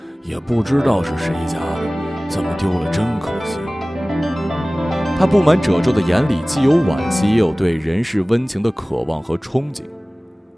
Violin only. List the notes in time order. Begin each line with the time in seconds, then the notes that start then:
0.51 E5
1.06 B5
1.75 D6
2.16 E5
2.71 B5
3.40 D6
3.81 E5
4.22 G6
4.36 E6
4.91 E5
5.05 G6
5.46 E5
5.87 G6
6.02 E6
6.57 E5
6.71 G6
6.98 G5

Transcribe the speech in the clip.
也不知道是谁家的，怎么丢了，真可惜。”他布满褶皱的眼里，既有惋惜，也有对人世温情的渴望和憧憬。